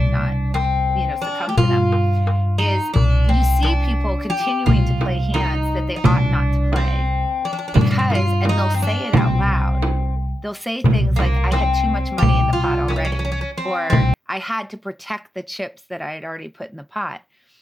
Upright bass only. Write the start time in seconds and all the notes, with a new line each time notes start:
Already playing: C2
1.58 G2
2.95 C2
4.68 C2
6.05 C2
7.76 G2
9.13 C2
10.85 C2
12.22 C2
13.93 C2